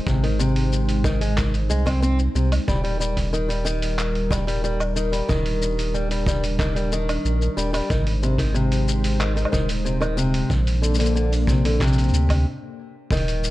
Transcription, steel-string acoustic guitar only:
0.06 C3
0.23 D#3
0.39 C3
1.04 D#3
1.21 G#3
1.37 D#3
1.70 G#3
1.86 C4
2.02 C4
2.35 C3
2.68 G3
2.84 G3
3.00 G3
3.33 D#3
3.49 G3
3.65 D#3
4.30 G3
4.47 G3
4.64 G3
4.96 D#3
5.12 G3
5.29 D#3
5.94 G3
6.11 G3
6.28 G3
6.59 D#3
6.76 G3
6.93 D#3
7.57 G3
7.73 G3
7.90 D#3
8.23 C3
8.38 D#3
8.54 C3
9.20 D#3
9.36 D#3
9.52 D#3
9.85 C3
10.01 D#3
10.17 C3
10.82 D3
10.99 D3
11.15 D3
11.48 C3
11.65 D3
11.81 C3
13.12 D#3

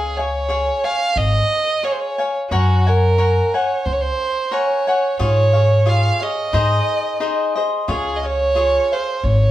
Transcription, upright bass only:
Already playing: C#2
1.16 G#1
2.51 F#2
3.86 C#2
5.20 G#2
6.53 G#2
7.88 C#2
9.23 G#1

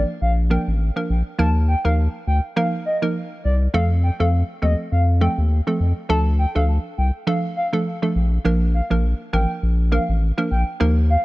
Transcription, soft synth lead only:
0.22 F5
0.51 G5
1.39 A5
1.68 G5
1.85 F5
2.27 G5
2.56 F5
2.86 D#5
3.44 D5
3.74 F5
4.03 G5
4.20 F5
4.62 D#5
4.92 F5
5.21 G5
6.09 A5
6.39 G5
6.55 F5
6.98 G5
7.27 F5
7.56 F5
8.74 F5
9.33 G5
9.92 F5
10.51 G5
11.10 F5

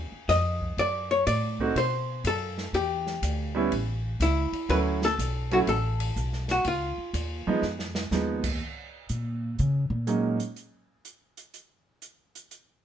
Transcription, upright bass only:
Already playing: D#2
0.12 muted upright bass stroke
0.28 F2
0.77 F#2
1.27 A2
1.75 B2
2.24 F#2
2.73 E2
3.22 D2
3.71 A1
4.20 C#2
4.52 muted upright bass stroke
4.69 D2
5.19 B1
5.67 A1
6.16 B1
6.65 C#2
6.98 muted upright bass stroke
7.14 D#2
7.47 muted upright bass stroke
7.62 F2
8.11 D#2
9.10 A#2
9.59 C#3
9.90 A#2

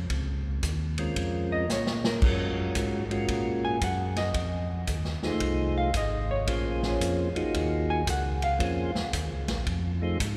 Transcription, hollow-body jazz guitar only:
Already playing: C4
1.52 D#5
1.72 C#5
2.06 A#4
3.65 G#5
3.84 F#5
4.17 D#5
5.78 F5
5.97 D#5
6.31 C#5
7.90 G#5
8.10 F#5
8.44 F5

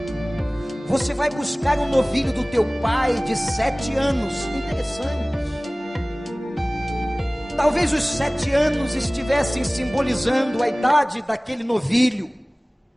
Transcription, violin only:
Already playing: D5
0.39 C5
1.62 E5
2.24 D5
2.85 F5
3.16 G5
3.78 E5
4.09 F5
4.71 E5
5.33 D5
5.64 F5
6.57 G5
7.19 F5
7.80 E5
8.42 D5
8.98 F5
9.04 E5
9.59 E5
9.66 D5
10.13 C5
10.28 D5

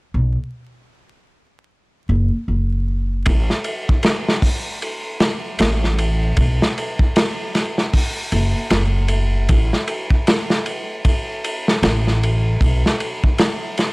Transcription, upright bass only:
0.14 B1
2.09 F#1
2.48 F#1
3.26 A1
5.60 A1
6.37 B1
8.32 F#1
8.71 F#1
9.50 A1
11.82 A1
12.61 B1

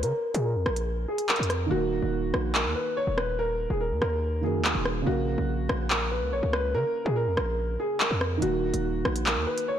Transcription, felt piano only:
1.66 D#3 A#3
1.72 F#4 A#4
4.41 D#3 A#3 F#4
4.46 A#4
5.02 C#3 A#3
5.08 A#4 F5
8.38 D#3 A#3
8.44 F#4 A#4

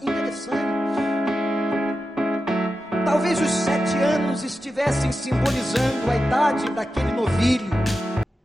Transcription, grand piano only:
0.07 G#3 C#4 E4
0.52 G#3 C#4 E4
0.97 G#3 C#4 E4
1.27 G#3 C#4 E4
1.72 G#3 C#4 E4
2.17 G#3 C#4 E4
2.47 F#3 A3 E4
2.92 F#3 A3 E4
3.37 F#3 A3 E4
3.67 F#3 A3 E4
4.12 F#3 A3 E4
4.87 G#3 C#4 E4
5.32 G#3 C#4 E4
5.77 G#3 C#4 E4
6.07 G#3 C#4 E4
6.52 G#3 C#4 E4
6.96 G#3 C#4 E4
7.26 F#3 A3 E4
7.71 F#3 A3 E4
8.16 F#3 A3 E4

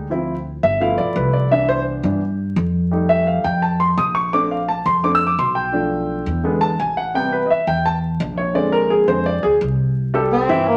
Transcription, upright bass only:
Already playing: D2
0.63 G1
0.99 B1
1.16 C2
2.03 G2
2.56 F2
3.44 F2
3.97 A#1
4.86 F2
5.38 B1
6.26 E2
6.79 A1
7.67 E2
8.20 A#1
9.08 F2
9.44 D2
9.61 C2
10.49 G2

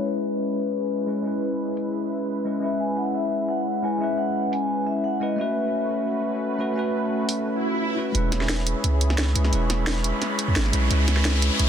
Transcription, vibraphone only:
0.05 B4
2.63 E5
2.80 G#5
2.97 F#5
3.15 E5
3.49 F#5
3.83 G#5
4.01 E5
4.18 F#5
4.52 G#5
4.87 E5
5.04 F#5
5.21 D#5
5.39 E5

